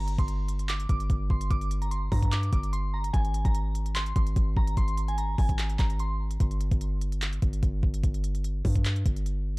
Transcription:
Already playing: 808-style bass G1, synth bell A#5
0.08 closed hi-hat
0.18 808-style bass G1, synth bell C6, kick, closed hi-hat
0.28 closed hi-hat
0.48 closed hi-hat
0.59 closed hi-hat
0.69 synth bell D6, clap, closed hi-hat
0.80 closed hi-hat
0.89 808-style bass G1, synth bell D6, kick, closed hi-hat
1.00 closed hi-hat
1.10 808-style bass G1, kick, closed hi-hat
1.30 808-style bass G1, synth bell C6, kick
1.41 closed hi-hat
1.51 808-style bass G1, synth bell D6, kick, closed hi-hat
1.61 closed hi-hat
1.71 closed hi-hat
1.82 synth bell A#5, closed hi-hat
1.91 synth bell C6, closed hi-hat
2.12 808-style bass G2, synth bell A#5, kick, open hi-hat
2.23 kick, closed hi-hat
2.32 synth bell D6, clap, closed hi-hat
2.43 closed hi-hat
2.53 808-style bass G1, synth bell D6, kick, closed hi-hat
2.63 closed hi-hat
2.73 synth bell C6, closed hi-hat
2.94 synth bell A#5
3.04 closed hi-hat
3.13 808-style bass G#1, synth bell G#5, kick, closed hi-hat
3.25 closed hi-hat
3.34 closed hi-hat
3.45 808-style bass G#1, synth bell A#5, kick, closed hi-hat
3.55 closed hi-hat
3.75 closed hi-hat
3.86 closed hi-hat
3.95 synth bell C6, clap, closed hi-hat
4.06 closed hi-hat
4.16 808-style bass G#1, synth bell C6, kick, closed hi-hat
4.27 closed hi-hat
4.36 808-style bass G#1, kick, closed hi-hat
4.57 808-style bass G#1, synth bell A#5, kick
4.67 closed hi-hat
4.77 808-style bass G#1, synth bell C6, kick, closed hi-hat
4.88 closed hi-hat
4.97 closed hi-hat
5.08 synth bell G#5, closed hi-hat
5.18 synth bell A#5, closed hi-hat
5.38 808-style bass G#1, synth bell G#5, kick, open hi-hat
5.49 kick, closed hi-hat
5.59 clap, closed hi-hat
5.69 closed hi-hat
5.79 808-style bass G#1, synth bell A#5, kick, clap, closed hi-hat
5.90 closed hi-hat
5.99 synth bell C6, closed hi-hat
6.31 closed hi-hat
6.40 808-style bass G1, kick, closed hi-hat
6.51 closed hi-hat
6.61 closed hi-hat
6.71 808-style bass G1, kick, closed hi-hat
6.81 closed hi-hat
7.01 closed hi-hat
7.12 closed hi-hat
7.22 clap, closed hi-hat
7.33 closed hi-hat
7.42 808-style bass G1, kick, closed hi-hat
7.53 closed hi-hat
7.63 808-style bass G1, kick, closed hi-hat
7.83 808-style bass G1, kick
7.94 closed hi-hat
8.04 808-style bass G1, kick, closed hi-hat
8.14 closed hi-hat
8.24 closed hi-hat
8.35 closed hi-hat
8.44 closed hi-hat
8.65 808-style bass G2, kick, open hi-hat
8.76 kick, closed hi-hat
8.85 clap, closed hi-hat
8.96 closed hi-hat
9.06 808-style bass G1, kick, closed hi-hat
9.16 closed hi-hat
9.26 closed hi-hat

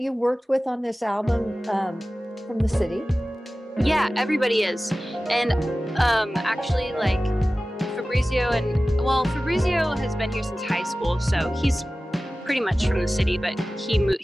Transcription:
1.23 upright piano G#3 F#4
1.28 upright piano A#4, kick, closed hi-hat
1.33 upright piano C5
1.64 closed hi-hat
2.01 closed hi-hat
2.37 closed hi-hat
2.60 kick
2.70 upright piano A#3 G#4 C5, kick, closed hi-hat
2.75 upright piano C#5
3.09 kick, closed hi-hat
3.46 closed hi-hat
3.77 upright piano G#3 D#4 F4
3.81 upright piano F#4 A#4, kick, closed hi-hat
3.86 upright piano C5
4.18 closed hi-hat
4.53 closed hi-hat
4.90 snare, closed hi-hat
5.13 upright piano C5 F5
5.26 upright piano A#4 D#5, closed hi-hat
5.49 upright piano F4 A#4, kick
5.58 upright piano D#3 C#4
5.62 upright piano F4 G4, closed hi-hat
5.67 upright piano C5
5.87 snare
5.98 kick, closed hi-hat
6.34 upright piano F5 A#5, snare, closed hi-hat
6.58 upright piano C#5 G5
6.69 upright piano C5 F5, kick, closed hi-hat
6.94 upright piano A#4 D#5
7.02 upright piano G#3 F#4
7.06 upright bass G#1, clean electric guitar F#4, upright piano A#4, kick, closed hi-hat
7.11 upright piano C5
7.41 kick, closed hi-hat
7.57 clean electric guitar G#4
7.79 snare, closed hi-hat
8.05 clean electric guitar C5
8.15 upright bass A#1, kick, closed hi-hat
8.40 closed hi-hat
8.49 upright bass A#1, upright piano A#3 G#4 C5, closed hi-hat
8.53 clean electric guitar G#4, upright piano C#5
8.75 kick
8.88 upright bass C2, kick, closed hi-hat
9.23 upright bass A#1, clean electric guitar A#4, snare, closed hi-hat
9.55 upright piano G#3 F#4
9.59 upright bass G#1, upright piano A#4 C5, clean electric guitar C5, kick, closed hi-hat
9.64 upright piano F5
9.84 clean electric guitar A#4, closed hi-hat
9.96 upright bass G#1, clean electric guitar G#4, closed hi-hat
10.32 clean electric guitar C#5, closed hi-hat
10.57 clean electric guitar C5
10.69 clean electric guitar A#4, snare, closed hi-hat
11.04 upright bass A#1, closed hi-hat
11.28 kick, closed hi-hat
11.35 upright piano D#3 C#4
11.40 upright bass D#2, upright piano G4 C5, closed hi-hat
11.45 upright piano F5
11.64 kick
11.78 closed hi-hat
12.14 snare, closed hi-hat
12.49 closed hi-hat
12.71 upright bass D#2, kick, closed hi-hat
12.80 upright piano G#3 F#4
12.84 upright bass G#1, upright piano A#4, kick, closed hi-hat
12.89 upright piano B4
12.95 upright piano C5
13.19 kick, closed hi-hat
13.57 clean electric guitar G#4, snare, closed hi-hat
13.93 upright bass A#1, kick, closed hi-hat

